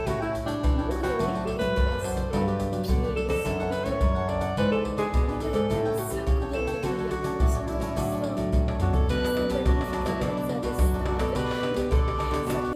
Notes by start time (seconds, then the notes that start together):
0.06 A2 G3 C#4 E4 F#4 A4 C#5 G5, pandeiro, shaker, surdo
0.20 E4 A4 C#5 G5, pandeiro, shaker
0.33 muted cavaquinho stroke, pandeiro, shaker, surdo
0.46 G3 D4 E4 A4 C#5 G5, pandeiro, shaker
0.62 E3 E4 A4 C#5 G5, pandeiro, shaker, surdo
0.78 A4 C#5 G5, pandeiro, shaker
0.89 G3 C#4 E4 F#4, pandeiro, shaker
1.03 E3 F#4 A4 C#5 G5, pandeiro, shaker, surdo
1.19 A2 F#3 C4 D4 F#4 A4 C5 D5, pandeiro, shaker, surdo
1.35 A4 C5 D5, pandeiro, shaker
1.45 A4, muted cavaquinho stroke, pandeiro, surdo
1.59 A2 F#3 C4 D4 B4, pandeiro, shaker, surdo
1.76 F#2 A2, pandeiro, shaker, surdo
1.91 A4 C5 D5, pandeiro, shaker
2.01 F#3 C4 D4 F#4 A4 C5 D5, pandeiro
2.16 A4 C5 D5, pandeiro, shaker, surdo
2.31 G2 F#3 B3 D4 F#4 G4 A4 B4 D5, pandeiro, shaker, surdo
2.45 G4 B4 D5, pandeiro, shaker
2.49 G4
2.60 muted cavaquinho stroke, pandeiro, shaker, surdo
2.71 F#3 B3 D4 G4 B4 D5, pandeiro, shaker
2.88 D3 F#4 G4 B4 D5, pandeiro, shaker, surdo
3.03 G4 B4 D5, pandeiro, shaker
3.15 F#3 B3 D4 A4, pandeiro
3.28 F2 G4 A4 B4 D5, pandeiro, shaker, surdo
3.43 F#2 E3 A3 C#4 D4 A4 C#5 F#5, pandeiro, shaker, surdo
3.60 A4 C#5 F#5, pandeiro, shaker
3.71 B4, muted cavaquinho stroke, pandeiro, shaker
3.84 A2 E3 A3 C#4 C#5, pandeiro, shaker, surdo
4.00 F#2, pandeiro, shaker, surdo
4.15 A4 C#5 F#5, pandeiro, shaker
4.27 E3 A3 C#4 D4 A4 C#5 D5 F#5, pandeiro
4.40 A4 C#5 F#5, pandeiro, shaker, surdo
4.56 G#2 E3 B3 D4 E4 G#4 B4 D5, pandeiro, shaker, surdo
4.72 G#4 A4 B4 D5, pandeiro, shaker
4.85 muted cavaquinho stroke, pandeiro, surdo
4.97 E3 B3 D4 G#4 B4 D5, pandeiro, shaker
5.13 G#2 B2 E4 G#4 B4 D5, pandeiro, shaker, surdo
5.28 G#4 B4 D5, pandeiro, shaker
5.40 E3 B3 D4 A4, pandeiro, shaker
5.53 G#2 G#4 A4 B4 D5, pandeiro, shaker, surdo
5.70 A2 G3 C#4 E4 A4 C#5 G5, pandeiro, shaker, surdo
5.85 A4 C#5 G5, pandeiro, shaker
5.98 F#4, muted cavaquinho stroke, pandeiro, shaker
6.10 E3 G3 C#4 E4 G4, pandeiro, shaker, surdo
6.27 C#3 E3, pandeiro, shaker, surdo
6.42 A4 C#5 G5, pandeiro, shaker
6.53 G3 C#4 E4 A4 C#5 G5, pandeiro
6.67 A4 C#5 G5, pandeiro, shaker, surdo
6.83 D3 F#3 A3 C#4 F#4 A4 C#5 D5, pandeiro, shaker, surdo
6.98 A4 C#5 D5, pandeiro, shaker
7.11 F#4, muted cavaquinho stroke, pandeiro, shaker, surdo
7.24 F#3 A3 C#4 A4 C#5 D5, pandeiro, shaker
7.40 A2 F#4 A4 C#5 D5, pandeiro, shaker, surdo
7.55 A4 C#5 D5, pandeiro, shaker
7.67 F#3 A3 C#4 E4, pandeiro, shaker
7.80 A2 A4 C#5 D5, pandeiro, shaker, surdo
7.96 A2 D3 F#3 A3 D4 F#4 A4 C#5 D5, pandeiro, shaker, surdo
8.12 A4 C#5 D5, pandeiro, shaker
8.24 muted cavaquinho stroke, pandeiro
8.37 A2 F#3 A3, pandeiro, shaker, surdo
8.52 A2, pandeiro, shaker, surdo
8.68 A4 C#5 D5, pandeiro, tamborim, shaker
8.80 B2 F#3 A3 C#4 F#4 A4 C#5 D5, surdo, pandeiro, shaker
8.93 A4 C#5 D5, pandeiro, shaker, surdo
9.09 B2 F#3 A3 D4 A4 B4 D5, pandeiro, shaker, surdo
9.24 A4 B4 D5, pandeiro, tamborim, shaker
9.36 F#3 A3 D4, muted cavaquinho stroke, pandeiro, tamborim
9.50 B3 G4 A4 B4 D5, pandeiro, shaker, surdo
9.65 F#2 F#3 D4 F#4 A4 B4 D5, pandeiro, tamborim, shaker, surdo
9.80 F#3 A3 D4, pandeiro, tamborim, shaker
9.93 D4 A4 B4 D5, pandeiro, tamborim, shaker
10.06 F#3 E4 A4 B4 D5, pandeiro, tamborim, shaker, surdo
10.21 B2 F#3 A3 D4 A4 B4 D5, pandeiro, tamborim, shaker, surdo
10.37 A4 B4 D5, pandeiro, shaker
10.49 muted cavaquinho stroke, pandeiro
10.63 B2 F#4 A4 B4 D5, pandeiro, shaker, surdo
10.78 F#2 F#3 A3 D4, pandeiro, tamborim, shaker, surdo
10.94 A4 B4 D5, pandeiro, shaker, surdo
11.05 F#3 A3 D4 F#4 A4 B4 D5, pandeiro, tamborim
11.19 B2 A4 B4 D5, pandeiro, tamborim, shaker, surdo
11.35 B2 B3 D4 G4 B4 D5, pandeiro, shaker, surdo
11.50 G4 B4 D5, pandeiro, tamborim, shaker
11.63 B3 D4 G4, muted cavaquinho stroke, pandeiro, tamborim
11.74 B3 G4 B4 D5, pandeiro, shaker, surdo
11.91 B2 D3 D4 G4 A4 B4 D5, pandeiro, tamborim, shaker, surdo
12.07 B3 D4 G4, pandeiro, tamborim, shaker
12.18 D4 G4 B4 D5, pandeiro, tamborim, shaker
12.31 D3 B3 D4 G4 B4 D5, pandeiro, tamborim, shaker, surdo
12.47 B2 B3 D4 F#4 G4 B4 D5, pandeiro, tamborim, shaker, surdo
12.62 G4 B4 D5, pandeiro, shaker